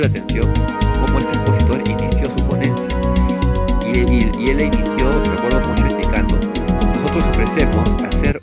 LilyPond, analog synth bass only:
\new Staff \with { instrumentName = "Analog synth bass" } { \clef bass \time 4/4 \key gis \minor \tempo 4 = 115 gis,,16 r16 gis,,16 gis,,16 gis,,16 r16 gis,,16 gis,,16 gis,,16 r16 gis,,16 gis,16 dis,16 r16 gis,,16 gis,,16 | b,,16 r16 b,,16 b,,16 b,,16 r16 b,,16 b,,16 b,,16 r16 b,,16 fis,,16 fis,,16 r16 b,,16 b,,16 | dis,,16 r16 dis,,16 dis,,16 dis,,16 r16 dis,,16 dis,,16 dis,,16 r16 dis,,16 dis,16 ais,,16 r16 dis,,16 dis,,16 | e,,16 r16 e,,16 e,,16 e,,16 r16 e,,16 e,,16 e,,16 r16 e,,16 e,16 e,,16 r16 e,,16 e,,16 | }